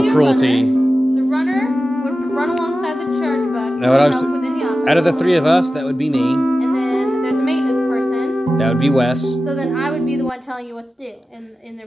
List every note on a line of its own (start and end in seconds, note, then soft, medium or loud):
0.00 0.29 C4 medium
0.00 0.75 E4 medium
0.00 0.75 G4 medium
0.37 0.74 C4 medium
0.75 1.52 C4 medium
1.51 2.30 B3 medium
1.51 2.12 D4 medium
2.10 2.29 F4 medium
2.29 2.70 F4 medium
2.29 3.06 G4 medium
2.68 3.25 G4 medium
3.07 3.84 B3 medium
3.26 3.49 A4 medium
3.47 3.77 G4 medium
3.77 3.87 G4 medium
3.84 4.61 C4 medium
3.84 4.44 F4 medium
4.43 4.64 E4 medium
4.61 5.01 D4 medium
4.61 5.38 A4 medium
5.00 5.86 C4 medium
5.37 6.13 C4 medium
6.14 7.08 C4 medium
6.14 6.76 E4 medium
6.74 6.96 G4 medium
6.92 7.69 G4 medium
6.92 7.34 A4 medium
7.31 8.24 C4 medium
7.31 8.47 G4 medium
7.69 8.46 B4 medium
8.46 9.40 E3 medium
8.46 9.24 B3 medium
8.46 9.30 G4 medium
9.24 10.01 G4 medium
9.63 10.29 E4 medium
10.00 10.29 B3 medium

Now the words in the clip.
would cruelty. runner? The runner would run alongside the Charjabug to I was- help with any obstacles. Out of the three of us, that would be me. and then there's a maintenance person. That would be Wes. So then I would be the one telling you what to do in in the